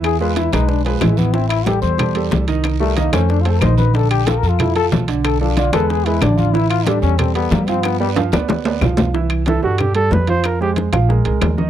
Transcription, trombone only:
\new Staff \with { instrumentName = "Trombone" } { \time 4/4 \key c \major \tempo 4 = 185 gis'8 f'8 e'8 ees'8 d'8 f8 gis8 b8 | c'8 e'8 g'8 c''4. r4 | r8 a8 bes8 des'8 \tuplet 3/2 { d'8 f'8 a'8 } c''8 b'8 | a'8 g'8 \tuplet 3/2 { a'8 bes'8 f'8 } e'8 a'8 r4 |
a'8 d'8 f'8 a'8 gis'8 e'8 d'8 f'8 | e'8 f'8 d'8 des'8 c'8 b8 bes8 c'8 | b8 g8 r2. | r1 |
r1 | }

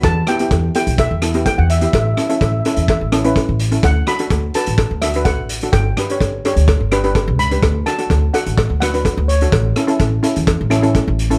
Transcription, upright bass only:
\new Staff \with { instrumentName = "Upright bass" } { \clef bass \time 4/4 \key d \major \tempo 4 = 126 e,8 r8 e,8 r16 b,,8 e,4 e,8. | a,,8 r8 a,,8 r16 e,8 a,,4 a,,8. | d,8 r8 d,8 r16 a,,8 d,4 a,,8. | g,,8 r8 g,,8 r16 d,8 g,,4 cis,8. |
d,8 r8 d,8 r16 a,,8 d,4 d,8. | a,,8 r8 a,,8 r16 e,8 a,,4 a,,8. | }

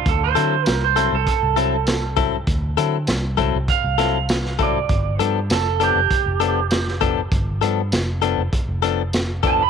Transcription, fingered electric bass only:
\new Staff \with { instrumentName = "Fingered electric bass" } { \clef bass \time 4/4 \key g \major \tempo 4 = 99 d,8 d8 c,8. c,16 r16 c,4.~ c,16 | d,8 d8 c,8. c,16 r16 c,4.~ c,16 | g,,8 g,8 f,,8. f,,16 r16 f,,4.~ f,,16 | g,,8 g,8 f,,8. f,,16 r16 f,,4.~ f,,16 | }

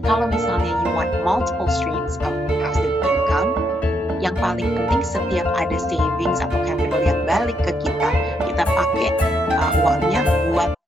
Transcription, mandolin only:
\new Staff \with { instrumentName = "Mandolin" } { \time 2/4 \key d \minor \tempo 4 = 111 f'8 a'8 bes'8 c''8~ | c''4 r4 | f'8 a'8 a'8 cis''8~ | cis''4 r4 |
f'8 a'8 bes'8 c''8~ | c''4 r4 | f'8 a'16 c''8. d''8~ | d''8 a'16 c''8. d''8 |
cis''8 cis''8 e''8 g''16 f''16~ | f''8 a'16 c''8. d''8 | }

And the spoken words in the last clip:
kalau misalnya you want multiple streams of passive income yang paling penting setiap ada savings atau capital yang balik ke kita, kita pakai uh, uangnya buat